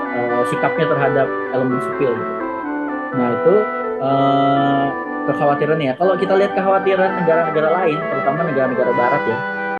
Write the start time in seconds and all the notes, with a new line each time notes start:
Already playing: B2 C#4
0.06 B3 B4 F#5
0.29 B2 D4 B4 D5 B5
0.53 B3 B4 G5
0.76 B2 D4 D5 B5
0.99 B3 A4 B4 G5
1.21 B2 D4 G4 D5 B5
1.46 B3 B4 G5
1.69 A2 A3 F#4 E5 C6
1.93 C4 C5 A5
2.16 A2 A3 E5 C6
2.40 C4 E4 C5 A5
2.63 D2 D4 F#5 C6
2.87 C4 D5 A5
3.11 E2 B3 B4 E5 G5
3.61 D2
3.83 A4
4.07 C2 C4 G4 E5 A5
4.55 D2 B3 E4 D5 G5
5.04 B3 D4 D5 G5
5.53 D2 A3 D5 F#5
6.01 G2 D4 B4 D5 G5
6.13 B3 G4 D5
6.25 D4 B4 F#5 G5
6.37 B3 G4 D5
6.49 D4 B4 G5
6.61 B3 G4 D5
6.72 D4 B4 G5
6.84 B3 G4 D5
6.95 E2 G3 G4 G5 A5
7.08 B3 E4 E5
7.19 G3 G4 G5
7.31 B3 E4 E5
7.42 G3 G4 E5 G5
7.54 A3 A4 C#5
7.66 G3 G4 E5 F#5
7.78 A3 A4 C#5
7.90 G3 G4 E5
8.01 A3 A4 C#5
8.13 G3 G4 E5
8.24 A3 A4 C#5
8.36 D2 F#3 F#4 D5
8.47 A3 A4 C5
8.59 F#3 F#4 D5
8.70 A3 A4 C5
8.82 E2 G3 E4 B4 B5
9.30 A5
9.54 G5